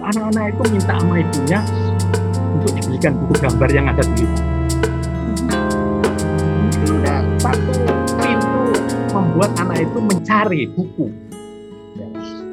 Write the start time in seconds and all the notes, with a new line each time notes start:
0.11 G2 F3 A#3 A4, shaker
0.32 shaker
0.65 cross-stick, shaker
0.80 shaker
1.00 shaker
1.33 shaker
1.47 shaker
1.67 shaker
2.00 shaker
2.14 cross-stick, shaker
2.34 shaker
2.67 shaker
2.82 D2 C3 E4, shaker
3.02 shaker
3.35 cross-stick, shaker
3.49 shaker
3.69 shaker
4.02 shaker
4.17 shaker
4.36 shaker
4.70 shaker
4.83 cross-stick, shaker
5.03 shaker
5.37 shaker
5.49 F2 D#3 G#3 D#4 F4 G4 C5, shaker
5.71 shaker
6.04 cross-stick, high bongo, shaker
6.19 shaker
6.39 shaker
6.72 shaker
6.86 shaker
7.06 high bongo, shaker
7.40 shaker
7.53 cross-stick, shaker
7.73 shaker
7.87 A#2 A#3 C#4 F4 G#4 A#4 C5, high bongo
8.08 shaker
8.19 A#3 C#4 F4 G#4, shaker
8.23 C5
8.41 shaker
8.74 cross-stick, high bongo, shaker
8.89 shaker
9.09 shaker
9.42 shaker
9.57 shaker
9.76 high bongo, shaker
10.10 shaker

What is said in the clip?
Anak-anak itu minta sama ibunya untuk dibelikan buku gambar yang ada tulisan. Mhm. ini kan udah satu pintu membuat anak itu mencari buku